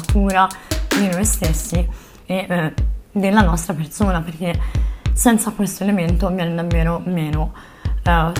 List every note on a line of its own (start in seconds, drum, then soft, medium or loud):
0.04 closed hi-hat medium
0.09 kick loud
0.09 closed hi-hat medium
0.30 closed hi-hat medium
0.51 closed hi-hat medium
0.71 kick medium
0.71 snare medium
0.71 closed hi-hat medium
0.92 snare loud
0.92 closed hi-hat medium
1.13 closed hi-hat medium
1.23 kick medium
1.33 closed hi-hat medium
1.44 kick loud
1.44 snare medium
1.54 closed hi-hat medium
1.59 closed hi-hat medium
1.65 closed hi-hat medium
1.70 closed hi-hat medium
1.75 kick loud
2.78 kick medium
3.40 kick loud
4.02 kick medium
4.54 kick medium
4.75 kick loud
5.06 kick loud
6.09 kick loud
6.71 kick loud
7.33 kick medium
7.85 kick medium
8.06 kick loud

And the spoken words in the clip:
cura di noi stessi e eh, della nostra persona, perché senza questo elemento viene davvero meno eh,